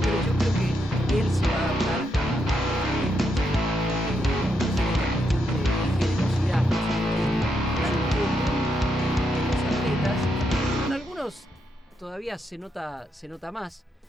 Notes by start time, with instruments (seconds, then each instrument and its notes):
0.02 picked electric bass A1, distorted electric guitar A2 E3, kick, crash
0.20 picked electric bass B0, distorted electric guitar B1 F#2
0.40 snare, crash
0.55 picked electric bass B0, distorted electric guitar B1 F#2
0.75 crash
0.89 picked electric bass B0, distorted electric guitar B1 F#2
1.09 picked electric bass B0, distorted electric guitar B1 F#2, kick, crash
1.43 picked electric bass B0, distorted electric guitar B1 F#2 B2, kick, crash
1.80 snare, crash
1.95 muted picked electric bass stroke, muted distorted electric guitar stroke
2.14 picked electric bass D1, distorted electric guitar D2 A2, kick, crash
2.30 picked electric bass B0, distorted electric guitar B1 F#2
2.46 picked electric bass B0, distorted electric guitar B1 F#2 B2, kick, crash
2.83 picked electric bass C#1, distorted electric guitar C#2 G#2, crash
3.01 picked electric bass B0, distorted electric guitar B1 F#2
3.19 picked electric bass B0, distorted electric guitar B1 F#2, snare, crash
3.36 picked electric bass G1, distorted electric guitar G2 D3, kick
3.54 picked electric bass A1, distorted electric guitar A2 E3 A3, kick, crash
3.89 crash
4.07 picked electric bass B0, distorted electric guitar B1 F#2
4.24 picked electric bass F#1, distorted electric guitar F#2 C#3, kick, crash
4.41 picked electric bass B0, distorted electric guitar B1 F#2
4.59 picked electric bass B0, distorted electric guitar B1 F#2, snare, crash
4.77 picked electric bass A1, distorted electric guitar A2 E3, kick
4.95 picked electric bass B0, distorted electric guitar B1 F#2, kick, crash
5.13 picked electric bass B0, distorted electric guitar B1 F#2
5.30 kick, crash
5.47 picked electric bass B0, distorted electric guitar B1 F#2
5.65 picked electric bass A1, distorted electric guitar A2 E3, kick, crash
5.82 picked electric bass B0, distorted electric guitar B1 F#2
6.01 snare, crash
6.19 picked electric bass B0, distorted electric guitar B1 F#2
6.36 crash
6.53 picked electric bass B0, distorted electric guitar B1 F#2
6.70 picked electric bass A1, distorted electric guitar A2 E3 A3, snare
6.89 snare
7.24 high tom
7.41 picked electric bass C#1, distorted electric guitar C#2 G#2 C#3, mid tom
7.77 picked electric bass B0, distorted electric guitar B1 F#2 B2, floor tom
7.94 floor tom
8.11 picked electric bass B0, distorted electric guitar B1 F#2, kick, crash
8.15 distorted electric guitar B2
8.46 kick, crash
8.65 crash
8.82 kick, crash
8.99 crash
9.17 kick, crash
9.35 crash
9.52 kick, crash
9.71 snare
9.87 high tom
10.05 mid tom
10.23 mid tom
10.41 floor tom
10.50 picked electric bass B0, distorted electric guitar B1 F#2 B2, kick, snare, crash